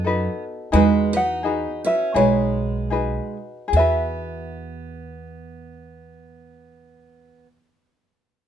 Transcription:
Already playing: upright bass F#2, steel-string acoustic guitar B3, ukulele D#5
0.04 ukulele D#4 F#4 A4 B4
0.72 upright bass E2, steel-string acoustic guitar G#3, ukulele D#4 F#4 G#4 B4
1.13 steel-string acoustic guitar D#4, ukulele D#4 F#4 B4 F#5
1.43 ukulele D#4 F#4 G#4 B4
1.84 steel-string acoustic guitar C#4, ukulele F#4 B4 E5
2.14 upright bass B1, steel-string acoustic guitar G#3, ukulele D#4 F#4 G#4 B4 C#5
2.90 ukulele D#4 F#4 G#4 B4
3.68 ukulele G#4
3.73 upright bass E2, steel-string acoustic guitar B3, ukulele F#4 E5
3.79 ukulele B4

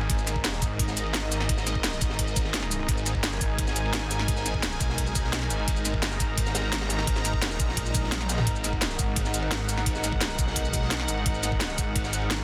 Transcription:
Already playing: analog synth pad G#3 D#4 A#4
0.01 ride
0.10 detuned saw bass G#1, analog synth pad D#5, kick, closed hi-hat, ride
0.18 shaker
0.27 snare, closed hi-hat, ride, shaker
0.36 kick
0.44 snare, closed hi-hat, ride
0.53 snare, shaker
0.62 detuned saw bass G#1, kick, closed hi-hat, ride, shaker
0.79 kick, closed hi-hat, ride
0.88 snare, shaker
0.97 closed hi-hat, ride, shaker
1.06 ride
1.13 snare, closed hi-hat, ride
1.32 snare, closed hi-hat, ride, shaker
1.40 snare
1.49 detuned saw bass G#1, kick, closed hi-hat, ride
1.57 snare, shaker
1.66 snare, closed hi-hat, ride, shaker
1.75 kick
1.84 snare, closed hi-hat, ride
1.93 shaker
2.01 detuned saw bass G#1, kick, closed hi-hat, ride, shaker
2.10 snare
2.19 kick, closed hi-hat, ride
2.28 shaker
2.36 kick, closed hi-hat, ride, shaker
2.45 snare
2.54 snare, closed hi-hat, ride
2.62 snare, ride
2.71 closed hi-hat, ride, shaker
2.80 ride
2.88 detuned saw bass G#1, analog synth pad G#5, kick, closed hi-hat, ride
2.97 shaker
3.06 snare, closed hi-hat, ride, shaker
3.15 kick
3.23 snare, closed hi-hat, ride
3.32 snare, shaker
3.41 detuned saw bass G#1, kick, closed hi-hat, ride, shaker
3.58 kick, closed hi-hat, ride
3.67 snare, shaker
3.76 closed hi-hat, ride, shaker
3.85 ride
3.93 snare, closed hi-hat, ride
4.11 snare, closed hi-hat, ride, shaker
4.19 snare
4.28 detuned saw bass G#1, kick, closed hi-hat, ride
4.36 snare, shaker
4.46 snare, closed hi-hat, ride, shaker
4.54 kick
4.63 snare, closed hi-hat, ride
4.72 shaker
4.80 detuned saw bass B1, kick, closed hi-hat, ride, shaker
4.90 snare
4.98 kick, closed hi-hat, ride
5.07 shaker
5.15 kick, closed hi-hat, ride, shaker
5.24 snare
5.33 detuned saw bass B1, snare, closed hi-hat, ride
5.41 snare, ride
5.50 detuned saw bass G#1, closed hi-hat, ride, shaker
5.59 ride
5.68 detuned saw bass G#1, analog synth pad A#5, kick, closed hi-hat, ride
5.76 shaker
5.85 snare, closed hi-hat, ride, shaker
5.94 kick
6.02 snare, closed hi-hat, ride
6.11 snare, shaker
6.20 detuned saw bass G#1, kick, closed hi-hat, ride, shaker
6.38 kick, closed hi-hat, ride
6.46 snare, shaker
6.55 snare, closed hi-hat, ride, shaker
6.72 snare, closed hi-hat
6.81 snare, ride
6.89 snare, closed hi-hat, ride, shaker
6.99 snare
7.07 detuned saw bass G#1, kick, closed hi-hat, ride
7.16 snare, shaker
7.25 snare, closed hi-hat, ride, shaker
7.33 kick
7.42 snare, closed hi-hat, ride
7.51 shaker
7.59 detuned saw bass A#1, kick, closed hi-hat, ride, shaker
7.69 snare
7.77 kick, closed hi-hat, ride
7.86 shaker
7.94 kick, closed hi-hat, ride, shaker
8.04 snare
8.12 snare, closed hi-hat, high tom, ride
8.21 snare, high tom, ride, shaker
8.29 snare, closed hi-hat, ride, shaker
8.38 snare, mid tom, ride
8.47 detuned saw bass G#1, analog synth pad F#5, kick, closed hi-hat, ride
8.56 shaker
8.64 snare, closed hi-hat, ride, shaker
8.73 kick
8.81 snare, closed hi-hat, ride
8.90 snare, shaker
8.99 detuned saw bass G#1, kick, closed hi-hat, ride, shaker
9.16 kick, closed hi-hat, ride
9.25 snare, shaker
9.34 closed hi-hat, ride, shaker
9.42 ride
9.51 snare, closed hi-hat
9.69 snare, closed hi-hat, ride, shaker
9.78 snare
9.86 detuned saw bass G#1, kick, closed hi-hat, ride
9.95 snare, shaker
10.04 snare, closed hi-hat, ride, shaker
10.12 kick
10.21 snare, closed hi-hat, ride
10.30 shaker
10.39 detuned saw bass B1, kick, closed hi-hat, ride, shaker
10.47 snare
10.56 kick, closed hi-hat, ride
10.65 shaker
10.74 kick, closed hi-hat, ride, shaker
10.82 snare
10.90 detuned saw bass B1, snare, closed hi-hat, ride
11.00 snare, ride
11.08 detuned saw bass G#1, closed hi-hat, ride, shaker
11.17 ride
11.26 detuned saw bass G#1, kick, closed hi-hat, ride
11.35 shaker
11.43 snare, closed hi-hat, ride, shaker
11.52 kick
11.60 snare, closed hi-hat, ride
11.69 snare, shaker
11.78 detuned saw bass G#1, kick, closed hi-hat, ride, shaker
11.95 kick, closed hi-hat, ride
12.04 snare, shaker
12.13 closed hi-hat, ride, shaker
12.21 ride
12.30 snare, closed hi-hat

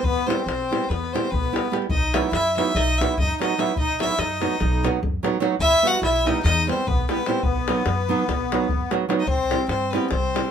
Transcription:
0.03 upright bass E2, accordion B3, fiddle B4, davul low
0.18 davul high
0.26 nylon-string guitar G3 B3 E4 G4, accordion C4, fiddle C5, davul high
0.40 davul high
0.45 upright bass B1, accordion C4, fiddle C5, davul high
0.61 davul high
0.71 nylon-string guitar G3 B3 E4 G4, davul high
0.89 upright bass E2, accordion B3, fiddle B4, davul high
1.04 davul high
1.13 nylon-string guitar G3 B3 E4 G4, accordion C4, fiddle C5, davul high
1.25 davul high
1.31 upright bass B1, accordion B3, fiddle B4, davul low
1.45 davul high
1.52 nylon-string guitar G3 B3 E4 G4, davul high
1.72 nylon-string guitar G3 B3 E4 G4, davul high
1.82 davul high
1.89 upright bass B1, accordion D#4, fiddle D#5, davul low
2.14 nylon-string guitar F#3 B3 D#4 F#4, accordion E4, fiddle E5, davul high
2.24 davul high
2.32 upright bass F#2, accordion E4, fiddle E5, davul high
2.56 nylon-string guitar F#3 B3 D#4 F#4, accordion E4, fiddle E5, davul high
2.68 davul high
2.75 upright bass B1, accordion D#4, fiddle D#5, davul high
2.98 nylon-string guitar F#3 B3 D#4 F#4, accordion E4, fiddle E5, davul high
3.18 upright bass F#2, accordion D#4, fiddle D#5, davul low
3.40 nylon-string guitar F#3 B3 D#4 F#4, accordion D#4, fiddle D#5, davul high
3.50 davul high
3.58 nylon-string guitar F#3 B3 D#4 F#4, accordion E4, fiddle E5, davul high
3.76 upright bass B1, accordion D#4, fiddle D#5, davul low
4.00 nylon-string guitar F#3 B3 D#4 F#4, accordion E4, fiddle E5, davul high
4.10 davul high
4.18 upright bass F#2, accordion D#4, fiddle D#5, davul high
4.40 nylon-string guitar F#3 B3 D#4 F#4, davul high
4.52 davul high
4.60 upright bass B1, davul high
4.84 nylon-string guitar F#3 B3 D#4 F#4, davul high
5.03 upright bass F#2, davul low
5.23 nylon-string guitar F#3 B3 D#4 F#4, davul high
5.34 davul high
5.40 nylon-string guitar F#3 B3 D#4 F#4, davul high
5.53 davul high
5.59 upright bass E2, accordion E4, fiddle E5, davul low
5.83 nylon-string guitar G3 B3 E4 G4, accordion F#4
5.87 fiddle F#5
5.94 davul high
6.02 upright bass B1, accordion E4, fiddle E5, davul high
6.25 nylon-string guitar G3 B3 E4 G4, accordion D#4, fiddle D#5, davul high
6.36 davul high
6.43 upright bass E2, accordion D#4, fiddle D#5, davul high
6.67 nylon-string guitar G3 B3 E4 G4, accordion C4, fiddle C5, davul high
6.86 upright bass B1, accordion B3, fiddle B4, davul low
7.07 nylon-string guitar G3 B3 E4 G4, accordion B3, fiddle B4, davul high
7.18 davul high
7.24 nylon-string guitar G3 B3, accordion C4, fiddle C5, davul high
7.29 nylon-string guitar E4 G4
7.36 davul high
7.42 upright bass B1, accordion B3, fiddle B4, davul low
7.56 davul high
7.68 nylon-string guitar F#3 B3 D#4 F#4, davul high
7.77 davul high
7.86 upright bass F#2, davul high
7.98 davul high
8.09 nylon-string guitar F#3 B3 D#4 F#4
8.19 davul high
8.28 upright bass B1, davul high, davul low
8.41 davul high
8.52 nylon-string guitar F#3 B3 D#4 F#4, davul high
8.69 upright bass F#2, davul low
8.91 nylon-string guitar F#3 B3 D#4 F#4, davul high
9.09 nylon-string guitar F#3 B3 D#4 F#4, davul high
9.20 accordion D#4, fiddle D#5
9.27 upright bass C2, accordion C4, fiddle C5, davul low
9.50 nylon-string guitar G3 C4 E4 G4, davul high
9.68 upright bass G2, accordion C4, fiddle C5, davul high
9.91 nylon-string guitar G3 C4 E4, accordion B3, fiddle B4, davul high
9.96 nylon-string guitar G4
10.10 upright bass C2, accordion C4, fiddle C5, davul high
10.35 nylon-string guitar G3 C4 E4 G4, davul high

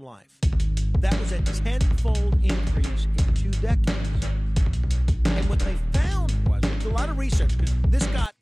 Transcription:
0.43 detuned saw bass G#1, kick, closed hi-hat
0.53 mid tom
0.60 closed hi-hat
0.77 closed hi-hat
0.94 kick
1.12 snare, closed hi-hat
1.29 closed hi-hat
1.39 kick
1.46 closed hi-hat
1.81 kick, closed hi-hat
1.91 mid tom
1.98 detuned saw bass B1, closed hi-hat
2.08 mid tom
2.15 closed hi-hat
2.32 kick
2.49 detuned saw bass G#1, snare, closed hi-hat
2.67 closed hi-hat, mid tom
2.77 kick
2.84 closed hi-hat
3.18 detuned saw bass G#1, kick, closed hi-hat
3.28 mid tom
3.36 closed hi-hat
3.53 closed hi-hat
3.70 kick
3.87 snare, closed hi-hat
4.05 closed hi-hat
4.15 kick
4.22 closed hi-hat
4.56 kick, closed hi-hat
4.66 mid tom
4.73 detuned saw bass B1, closed hi-hat
4.83 mid tom
4.91 closed hi-hat
5.08 kick, closed hi-hat
5.25 detuned saw bass G#1, snare, closed hi-hat
5.28 snare
5.31 snare
5.34 snare
5.36 snare
5.38 snare
5.40 snare, closed hi-hat, mid tom
5.53 kick
5.60 detuned saw bass D#1, closed hi-hat
5.94 detuned saw bass G#1, kick, closed hi-hat
6.04 mid tom
6.11 closed hi-hat
6.29 closed hi-hat
6.46 kick
6.63 snare, closed hi-hat
6.80 closed hi-hat
6.91 kick
6.98 closed hi-hat
7.32 kick, closed hi-hat
7.42 mid tom
7.49 detuned saw bass B1, closed hi-hat
7.59 mid tom
7.67 closed hi-hat
7.84 kick
8.01 detuned saw bass G#1, snare, closed hi-hat
8.18 closed hi-hat, mid tom

